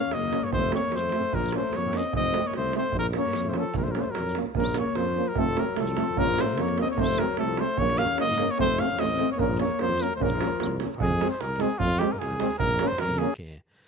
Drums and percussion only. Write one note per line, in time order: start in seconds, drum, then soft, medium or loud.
0.11 davul high medium
0.33 davul high medium
0.43 davul high soft
0.53 davul low loud
0.72 davul high medium
0.92 davul high medium
1.12 davul high medium
1.23 davul high soft
1.33 davul low medium
1.52 davul high medium
1.73 davul high medium
1.93 davul high medium
2.03 davul high soft
2.13 davul low loud
2.34 davul high medium
2.53 davul high medium
2.73 davul high medium
2.83 davul high soft
2.92 davul low medium
3.13 davul high medium
3.33 davul high medium
3.53 davul high medium
3.64 davul high soft
3.74 davul low loud
3.85 davul high soft
3.95 davul high medium
4.15 davul high medium
4.35 davul high medium
4.46 davul high soft
4.55 davul low loud
4.74 davul high medium
4.95 davul high medium
5.26 davul high soft
5.36 davul low loud
5.57 davul high medium
5.76 davul high medium
5.97 davul high medium
6.07 davul high soft
6.17 davul low loud
6.38 davul high medium
6.58 davul high medium
6.78 davul high medium
6.89 davul high soft
6.98 davul low loud
7.09 davul high soft
7.18 davul high medium
7.28 davul high soft
7.37 davul high medium
7.57 davul high medium
7.77 davul low medium
7.98 davul high medium
8.18 davul high medium
8.38 davul high medium
8.49 davul high soft
8.59 davul low loud
8.78 davul high medium
8.98 davul high medium
9.19 davul high medium
9.29 davul high soft
9.39 davul low medium
9.60 davul high medium
9.79 davul high medium
10.12 davul high soft
10.21 davul low loud
10.31 davul high soft
10.41 davul high medium
10.51 davul high soft
10.60 davul high medium
10.71 davul high soft
10.80 davul high medium
11.00 davul low loud
11.21 davul high medium
11.41 davul high medium
11.60 davul high medium
11.70 davul high soft
11.80 davul low medium
12.01 davul high medium
12.21 davul high medium
12.40 davul high medium
12.51 davul high soft
12.60 davul low loud
12.79 davul high medium
12.98 davul high medium
13.18 davul high medium
13.29 davul high soft